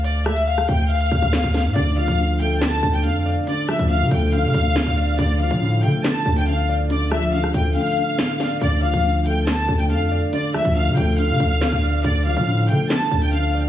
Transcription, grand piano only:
\new Staff \with { instrumentName = "Grand piano" } { \clef bass \time 4/4 \key d \minor \tempo 4 = 140 r1 | d8 f8 d8 a8 d8 d'8 d8 d''8 | d8 f8 d8 a8 d8 d'8 d8 d''8 | d8 f8 d8 a8 d8 d'8 d8 d''8 |
d8 f8 d8 a8 d8 d'8 d8 d''8 | d8 f8 d8 a8 d8 d'8 d8 d''8 | d8 f8 d8 a8 d8 d'8 d8 d''8 | d8 f8 d8 a8 d8 d'8 d8 d''8 | }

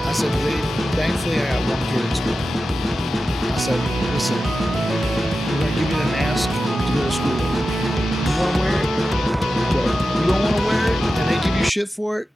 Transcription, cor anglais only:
\new Staff \with { instrumentName = "Cor anglais" } { \time 4/4 \key a \lydian \tempo 4 = 205 b'8 a'2 r4. | r1 | r1 | fis'8 a'8 b'4 b'4 dis''8 dis''8 |
e''8 cis''2 r4. | dis'8 e'8 fis'4 b'8 gis'4 fis'8 | gis'4 gis'8 a'2 r8 | fis'4. gis'8 a'4 b'4 |
b'8 b'4 dis''2 r8 | b'4. gis'8 fis'4 e'4 | }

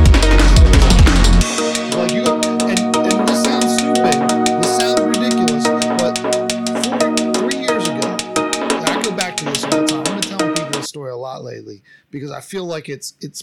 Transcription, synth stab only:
\new Staff \with { instrumentName = "Synth stab" } { \time 4/4 \key ees \minor \tempo 4 = 177 <ees' bes' ees''>8 <ees' bes' ees''>8 r2. | r8 <ees' bes' ees''>2 <ees' bes' ees''>4.~ | <ees' bes' ees''>8 <ees' bes' ees''>8 r2. | r8 <ees' bes' ees''>2 <ees' bes' ees''>4.~ |
<ees' bes' ees''>8 <ees' bes' ees''>8 r2. | r8 <ees' bes' ees''>2 <ees' bes' ees''>4.~ | <ees' bes' ees''>8 <ees' bes' ees''>8 r2. | r8 <ees' bes' ees''>2 <ees' bes' ees''>4. | }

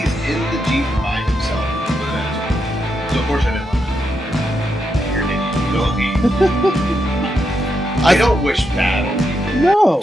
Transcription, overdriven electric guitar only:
\new Staff \with { instrumentName = "Overdriven electric guitar" } { \time 4/4 \key a \minor \tempo 4 = 99 <a, e a c' e'>8 <e a c' e'>8 <a, e a c' e'>16 <a c' e'>8. r16 <a c' e'>16 <e a c' e'>16 <a c' e'>16 <a, e a c' e'>16 <a c' e'>16 <e a c' e'>16 <a c' e'>16 | <a, e a c' e'>8 <e a c' e'>8 <a, e a c' e'>16 <a c' e'>8. r16 <a c' e'>16 <e a c' e'>16 <a c' e'>16 <a, e a c' e'>16 <a c' e'>16 <e a c' e'>16 <a c' e'>16 | <g, d g b d'>8 <d g b d'>8 <g, d g b d'>16 <g b d'>8. r16 <g b d'>16 <d g b d'>16 <g b d'>16 <g, d g b d'>16 <g b d'>16 <d g b d'>16 <g b d'>16 | <g, d g b d'>8 <d g b d'>8 <g, d g b d'>16 <g b d'>8. r16 <g b d'>16 <d g b d'>16 <g b d'>16 <g, d g b d'>16 <g b d'>16 <d g b d'>16 <g b d'>16 | }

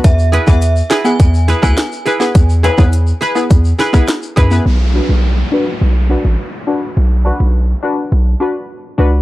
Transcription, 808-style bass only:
\new Staff \with { instrumentName = "808-style bass" } { \clef bass \time 4/4 \key b \dorian \tempo 4 = 104 e,8. e,8. r8 e,8. d,16 r4 | e,8. e,8. r8 e,8 r4 fis,8 | b,,8. b,,8. r8 b,,8. a,,16 r4 | b,,8. b,,8. r8 b,,8 r4 cis,8 | }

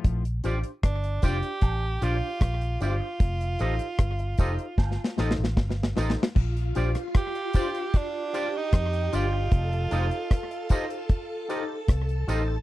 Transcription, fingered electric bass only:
\new Staff \with { instrumentName = "Fingered electric bass" } { \clef bass \time 4/4 \key bes \major \tempo 4 = 76 bes,,8 a,,16 r16 g,,8 f,,16 r16 a,,8 bes,,16 r16 bes,,8 g,,16 r16 | f,,8 a,,16 r16 g,,8 f,,16 r16 g,,16 r16 a,,16 a,,16 r8 a,,16 r16 | bes,,8 bes,,16 r2 r16 f,8 g,,8 | f,,8 f,,16 r2 r16 c,8 a,,8 | }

